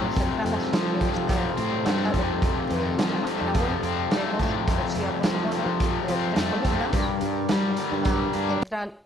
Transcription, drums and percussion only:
0.17 kick, closed hi-hat
0.46 closed hi-hat
0.61 snare
0.73 snare, closed hi-hat
1.01 kick, closed hi-hat
1.29 kick, closed hi-hat
1.57 closed hi-hat
1.86 snare, closed hi-hat
2.14 kick, snare, closed hi-hat
2.42 kick, closed hi-hat
2.70 closed hi-hat
2.99 snare, closed hi-hat
3.27 closed hi-hat
3.54 kick, closed hi-hat
3.83 closed hi-hat
4.11 snare, closed hi-hat
4.39 kick, closed hi-hat
4.68 kick, closed hi-hat
4.95 closed hi-hat
5.23 snare, closed hi-hat
5.51 closed hi-hat
5.80 kick, closed hi-hat
6.08 closed hi-hat
6.36 snare, closed hi-hat
6.65 kick, snare, closed hi-hat
6.93 kick, closed hi-hat
7.21 closed hi-hat
7.49 snare, closed hi-hat
7.77 closed hi-hat
8.05 kick, closed hi-hat
8.33 closed hi-hat

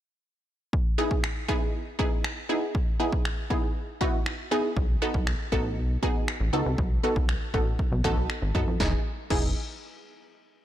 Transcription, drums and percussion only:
0.73 kick
1.11 kick
1.24 finger snap
1.49 kick
1.99 kick
2.24 finger snap
2.75 kick
3.13 kick
3.25 finger snap
3.50 kick
4.01 kick
4.26 finger snap
4.77 kick
5.14 kick
5.27 finger snap
5.52 kick
6.03 kick
6.28 finger snap
6.78 kick
7.16 kick
7.29 finger snap
7.54 kick
7.79 kick
8.04 kick
8.30 finger snap
8.55 kick
8.80 kick, snare
9.30 kick, crash

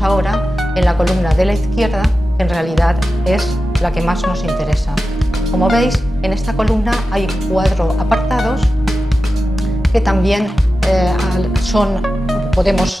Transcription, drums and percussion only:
0.09 closed hi-hat
0.58 closed hi-hat
0.83 kick
1.07 snare, closed hi-hat
1.31 kick, closed hi-hat
1.55 closed hi-hat
1.80 closed hi-hat
2.04 kick, closed hi-hat
2.53 closed hi-hat
2.78 kick
3.02 snare, closed hi-hat
3.26 closed hi-hat
3.39 cross-stick
3.51 closed hi-hat
3.75 kick, cross-stick, closed hi-hat
4.00 closed hi-hat
4.48 closed hi-hat
4.73 kick
4.97 snare, closed hi-hat
5.21 kick, closed hi-hat
5.34 cross-stick
5.46 closed hi-hat
5.70 closed hi-hat
5.95 kick, closed hi-hat
6.43 closed hi-hat
6.68 kick
6.92 snare, closed hi-hat
7.16 closed hi-hat
7.29 cross-stick
7.41 closed hi-hat
7.65 kick, cross-stick, closed hi-hat
7.90 closed hi-hat
8.39 closed hi-hat
8.63 kick
8.87 snare, closed hi-hat
9.11 kick, closed hi-hat
9.24 cross-stick
9.36 closed hi-hat
9.61 closed hi-hat
9.85 kick, closed hi-hat
10.34 closed hi-hat
10.58 kick
10.82 snare, closed hi-hat
11.07 closed hi-hat
11.19 cross-stick
11.31 closed hi-hat
11.56 kick, cross-stick, closed hi-hat
11.80 closed hi-hat
12.29 closed hi-hat
12.53 kick, open hi-hat
12.78 snare, closed hi-hat

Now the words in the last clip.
ahora en la columna de la izquierda, que en realidad es la que más nos interesa. Como veis, en esta columna hay cuatro apartados que también eh, son, podemos